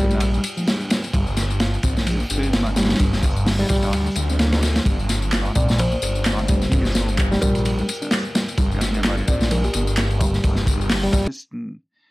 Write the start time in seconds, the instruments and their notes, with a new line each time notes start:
Already playing: detuned saw bass A#1, reed electric piano G3
0.11 ride, tambourine
0.20 ride, tambourine
0.34 tambourine
0.44 ride, tambourine
0.57 reed electric piano F3, tambourine
0.67 reed electric piano G3, snare, ride, tambourine
0.80 tambourine
0.90 reed electric piano G3, snare, ride, tambourine
1.04 ride, tambourine
1.13 detuned saw bass G1, reed electric piano G3, kick, ride, tambourine
1.27 tambourine
1.37 snare, ride, tambourine
1.50 tambourine
1.60 reed electric piano F4, snare, ride, tambourine
1.74 tambourine
1.83 detuned saw bass A#1, reed electric piano C4, kick, ride, tambourine
1.97 snare, tambourine
2.06 reed electric piano F3, ride, tambourine
2.20 reed electric piano A#3, tambourine
2.30 detuned saw bass G1, ride, tambourine
2.43 tambourine
2.53 snare, ride, tambourine
2.66 ride, tambourine
2.76 reed electric piano G3, snare, ride, tambourine
2.83 snare, ride
2.89 snare, ride, tambourine
2.95 snare, ride
2.99 detuned saw bass G1, kick, ride, tambourine
3.13 snare, tambourine
3.23 kick, ride, tambourine
3.36 tambourine
3.46 reed electric piano G3, snare, open hi-hat, tambourine
3.59 reed electric piano G3, ride, tambourine
3.69 detuned saw bass A#1, reed electric piano G3, kick, ride, tambourine
3.82 ride, tambourine
3.92 detuned saw bass D2, ride, tambourine
4.06 tambourine
4.15 detuned saw bass D2, ride, tambourine
4.29 reed electric piano C4, tambourine
4.39 reed electric piano A#3, snare, ride, tambourine
4.52 snare, ride, tambourine
4.62 reed electric piano A#3, snare, ride, tambourine
4.76 reed electric piano A#3, snare, ride, tambourine
4.85 detuned saw bass G1, reed electric piano G3, kick, ride, tambourine
4.99 tambourine
5.09 snare, ride, tambourine
5.22 tambourine
5.32 reed electric piano F4, snare, clap, ride, tambourine
5.45 tambourine
5.55 detuned saw bass A#1, reed electric piano C4, kalimba D5, kick, ride, tambourine
5.68 snare, tambourine
5.79 reed electric piano F3, kalimba C5, ride, tambourine
5.92 reed electric piano A#3, tambourine
6.02 detuned saw bass G1, ride, tambourine
6.15 tambourine
6.25 snare, clap, ride, tambourine
6.38 ride, tambourine
6.48 reed electric piano G3, kick, ride, tambourine
6.62 snare, tambourine
6.72 detuned saw bass G1, kick, ride, tambourine
6.85 snare, tambourine
6.95 snare, ride, tambourine
7.08 tambourine
7.18 reed electric piano G3, kick, clap, ride, tambourine
7.31 reed electric piano G3, snare, tambourine
7.41 detuned saw bass A#1, reed electric piano G3, kalimba A#4, kick, ride, tambourine
7.55 ride, tambourine
7.65 ride, tambourine
7.79 tambourine
7.89 ride, tambourine
8.02 reed electric piano D4, tambourine
8.11 reed electric piano G3, snare, clap, ride, tambourine
8.25 tambourine
8.35 reed electric piano G3, snare, ride, tambourine
8.48 ride, tambourine
8.58 detuned saw bass G1, reed electric piano G3, kick, ride, tambourine
8.72 tambourine
8.81 snare, ride, tambourine
8.94 tambourine
9.04 reed electric piano F4, snare, clap, ride, tambourine
9.17 tambourine
9.28 detuned saw bass A#1, reed electric piano C4, kalimba D5, kick, ride, tambourine
9.41 snare, tambourine
9.51 reed electric piano F3, kalimba A#4, ride, tambourine
9.64 reed electric piano A#3, kalimba G4, tambourine
9.73 detuned saw bass G1, ride, tambourine
9.87 tambourine
9.97 snare, clap, ride, tambourine
10.11 ride, tambourine
10.20 reed electric piano G3, kick, ride, tambourine
10.34 snare, tambourine
10.44 detuned saw bass G1, kick, ride, tambourine
10.56 snare, tambourine
10.66 kick, ride, tambourine
10.81 tambourine
10.89 reed electric piano G3, snare, clap, open hi-hat, tambourine
11.03 reed electric piano G3, ride, tambourine
11.13 detuned saw bass A#1, reed electric piano G3, kick, ride, tambourine